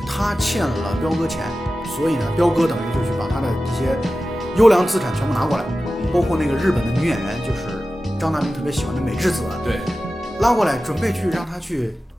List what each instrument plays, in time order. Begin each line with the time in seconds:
Already playing: tine electric piano A3 B3 E4 F#4 B4, string section B4 B5
0.03 fingered electric bass C#2, closed hi-hat, muted conga, low conga
0.21 fingered electric bass D#2, kick, snare
0.39 fingered electric bass E1, tonewheel organ E3 G#4 D#5, tine electric piano G#3 B3 D#4 E4 B4, string section B4 B5, kick, crash, tambourine, muted conga
0.57 closed hi-hat
0.76 horn section B2 G#3 E4, closed hi-hat, tambourine, muted conga
0.94 kick, snare, closed hi-hat, high conga
1.11 horn section B2 G#3 D#4, snare, closed hi-hat, tambourine
1.29 closed hi-hat, low conga
1.47 open hi-hat, tambourine, muted conga
1.66 kick, closed hi-hat
1.85 horn section B2 G#3 D#4, closed hi-hat, tambourine, low conga
2.02 closed hi-hat
2.21 fingered electric bass G#1, closed hi-hat, tambourine
2.39 closed hi-hat
2.58 horn section B2 G#3 E4, snare, closed hi-hat, tambourine, high conga
2.76 closed hi-hat, high conga
2.94 fingered electric bass F#1, tine electric piano G#3 B3 D#4 E4 B4, kick, closed hi-hat, low conga
3.12 closed hi-hat
3.30 fingered electric bass E1, tine electric piano G#3 B3 D#4 E4 F#4, kick, closed hi-hat, tambourine, muted conga
3.66 horn section B2 G#3 E4, closed hi-hat, tambourine
3.85 kick, closed hi-hat, high conga
4.03 horn section B2 G#3 D#4, snare, closed hi-hat, tambourine
4.21 closed hi-hat, low conga
4.40 closed hi-hat, tambourine, muted conga
4.58 kick, closed hi-hat
4.76 horn section B2 G#3 E4, closed hi-hat, tambourine, low conga
4.94 closed hi-hat
5.13 fingered electric bass G#1, closed hi-hat, tambourine, muted conga
5.32 closed hi-hat
5.49 snare, closed hi-hat, tambourine, muted conga, high conga
5.59 string section D#4 D#5
5.68 fingered electric bass B1, string section E4 E5, closed hi-hat, high conga
5.78 string section F#4 F#5
5.85 tine electric piano G#3 B3 D#4 E4 B4, string section G#4 G#5, open hi-hat, tambourine, low conga
5.95 string section A4 A5
6.04 fingered electric bass C#2, string section B4 B5, kick, snare, closed hi-hat
6.13 string section C#5 C#6
6.21 fingered electric bass D#2, tonewheel organ D#3 C#4 G4, tine electric piano G3 A#3 C#4 D#4 A#4, string section D#5 D#6, kick, closed hi-hat, muted conga
6.41 closed hi-hat
6.59 closed hi-hat, tambourine, muted conga
6.77 kick, closed hi-hat, high conga
6.95 snare, closed hi-hat, tambourine, muted conga
7.13 low conga
7.31 closed hi-hat, tambourine
7.50 kick, closed hi-hat
7.68 closed hi-hat, tambourine, low conga
8.04 fingered electric bass G2, closed hi-hat, tambourine, muted conga
8.23 closed hi-hat
8.41 snare, closed hi-hat, tambourine, high conga
8.59 high conga
8.77 fingered electric bass D#2, tine electric piano G#3 B3 D#4 F#4 B4, tonewheel organ G#3 B3 F#4, string section C#5 C#6, kick, open hi-hat, tambourine, muted conga, low conga
8.96 closed hi-hat
9.13 fingered electric bass D#2, closed hi-hat, tambourine, muted conga
9.32 high conga
9.51 closed hi-hat, tambourine
9.68 kick, snare, closed hi-hat, high conga
9.86 snare, closed hi-hat, tambourine
10.04 low conga
10.23 closed hi-hat, tambourine
10.42 kick, closed hi-hat
10.59 closed hi-hat, tambourine, muted conga, low conga
10.78 closed hi-hat
10.96 fingered electric bass F#2, closed hi-hat, tambourine, muted conga
11.15 closed hi-hat
11.32 muted fingered electric bass stroke, snare, closed hi-hat, tambourine, high conga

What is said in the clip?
他欠了彪哥钱，所以呢，彪哥等于就去把他的一些优良资产全部拿过来，嗯。包括那个日本的女演员，就是张大明特别喜欢的美智子，对，拉过来，准备去让他去